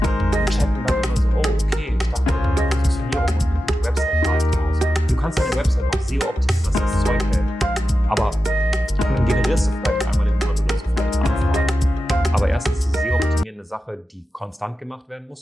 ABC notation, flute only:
X:1
M:4/4
L:1/16
Q:"Swing 16ths" 1/4=107
K:Ab
V:1 name="Flute"
z2 e z3 c z8 z | z2 e z3 f z4 z e3 z | z2 e z3 c z8 z | z2 e z3 f z4 z e3 z |
z2 e z3 c z8 z | z2 e z3 f z4 z e3 z |]